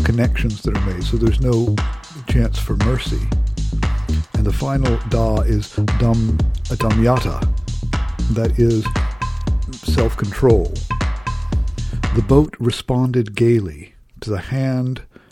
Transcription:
0.14 closed hi-hat
0.24 kick, closed hi-hat
0.39 G#1, closed hi-hat
0.50 open hi-hat
0.65 G#1
0.75 kick, clap, closed hi-hat
0.91 closed hi-hat
1.01 G#1, open hi-hat
1.16 closed hi-hat
1.27 kick, closed hi-hat
1.42 closed hi-hat
1.52 open hi-hat
1.67 G#2
1.78 kick, clap, closed hi-hat
1.93 closed hi-hat
2.04 open hi-hat
2.19 closed hi-hat
2.29 G#1, kick, closed hi-hat
2.44 closed hi-hat
2.55 open hi-hat
2.70 G#1
2.81 kick, clap, closed hi-hat
2.96 closed hi-hat
3.06 G#1, open hi-hat
3.21 closed hi-hat
3.32 kick, closed hi-hat
3.47 closed hi-hat
3.57 G#1, open hi-hat
3.73 G#1
3.83 kick, clap, closed hi-hat
3.98 closed hi-hat
4.09 D#2, open hi-hat
4.24 closed hi-hat
4.34 kick, closed hi-hat
4.49 G#1, closed hi-hat
4.60 open hi-hat
4.75 G#1
4.86 kick, clap, closed hi-hat
5.01 closed hi-hat
5.11 G#1, open hi-hat
5.27 closed hi-hat
5.37 kick, closed hi-hat
5.52 closed hi-hat
5.63 open hi-hat
5.78 G#2, closed hi-hat
5.88 kick, clap, closed hi-hat
6.03 D#1, closed hi-hat
6.14 open hi-hat
6.29 D#2, closed hi-hat
6.39 D#1, kick, closed hi-hat
6.55 closed hi-hat
6.65 open hi-hat
6.80 D#1, high woodblock
6.91 kick, clap, closed hi-hat
7.06 closed hi-hat
7.16 D#1, open hi-hat, high woodblock
7.32 closed hi-hat
7.42 kick, closed hi-hat
7.57 closed hi-hat
7.68 D#1, open hi-hat
7.83 D#1
7.93 kick, clap, closed hi-hat
8.09 closed hi-hat
8.19 A#1, open hi-hat
8.34 closed hi-hat
8.45 kick, closed hi-hat
8.60 D#1, closed hi-hat
8.70 open hi-hat
8.85 D#1, high woodblock
8.96 kick, clap, closed hi-hat
9.11 closed hi-hat
9.21 D#1, open hi-hat, high woodblock
9.37 closed hi-hat
9.47 kick, closed hi-hat
9.62 closed hi-hat
9.73 open hi-hat
9.88 D#2
9.99 kick, clap, closed hi-hat
10.14 closed hi-hat
10.24 open hi-hat
10.39 closed hi-hat
10.50 D#1, kick, closed hi-hat
10.65 closed hi-hat
10.76 open hi-hat
10.90 D#1, high woodblock
11.01 kick, clap, closed hi-hat
11.16 closed hi-hat
11.27 D#1, open hi-hat, high woodblock
11.42 closed hi-hat
11.52 kick, closed hi-hat
11.68 closed hi-hat
11.78 D#1, open hi-hat
11.93 D#1
12.04 kick, clap, closed hi-hat
12.19 closed hi-hat
12.29 A#1, open hi-hat

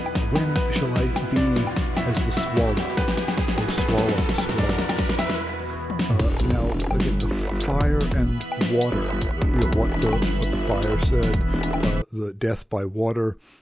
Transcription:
Already playing: E2 B2 B3 E4 F#4 B4 B5, riser
0.06 low woodblock
0.15 kick, snare
0.36 snare, closed hi-hat, low woodblock
0.56 B3 B4, kick, snare
0.76 snare, closed hi-hat
0.96 kick, snare
1.16 snare, closed hi-hat, low woodblock
1.36 D4 D5, kick, snare
1.56 snare, closed hi-hat
1.67 low woodblock
1.76 kick, snare
1.97 E4 E5, snare, closed hi-hat, low woodblock
2.17 kick, snare
2.37 E4 E5, snare, closed hi-hat
2.57 kick, snare
2.77 snare, closed hi-hat
2.97 B3 B4, kick, snare
3.08 snare
3.17 snare, closed hi-hat
3.28 snare, low woodblock
3.38 kick, snare
3.48 snare
3.58 snare, closed hi-hat, low woodblock
3.69 snare
3.78 B3 B4, kick, snare
3.89 snare
3.98 snare, closed hi-hat
4.09 snare
4.18 kick, snare
4.29 snare
4.38 snare, closed hi-hat, low woodblock
4.49 snare
4.58 D4 D5, kick, snare
4.69 snare
4.79 snare, closed hi-hat
4.89 snare, closed hi-hat, low woodblock
4.99 kick, snare
5.09 snare
5.19 E4 E5, snare, closed hi-hat, low woodblock
5.30 snare
5.90 high tom
5.99 snare
6.10 mid tom
6.19 E1 E3 B3 B4 E5 B5, kick, crash, impact
6.40 B1, closed hi-hat
6.50 kick
6.60 E1
6.80 closed hi-hat
6.91 G1, low woodblock
7.00 snare
7.20 closed hi-hat
7.31 G1
7.60 closed hi-hat
7.71 E1
7.81 kick
8.01 snare, closed hi-hat
8.11 kick
8.41 closed hi-hat
8.52 low woodblock
8.61 snare
8.81 closed hi-hat
8.92 G1
9.21 kick, closed hi-hat
9.42 E1, kick
9.62 B1, closed hi-hat
9.72 kick
9.82 E1
10.02 closed hi-hat
10.13 G1, low woodblock
10.22 snare
10.42 closed hi-hat
10.53 G1
10.82 closed hi-hat
10.93 E1
11.03 kick
11.23 snare, closed hi-hat
11.34 kick, closed hi-hat
11.54 E1
11.63 closed hi-hat
11.74 low woodblock
11.83 E1, snare

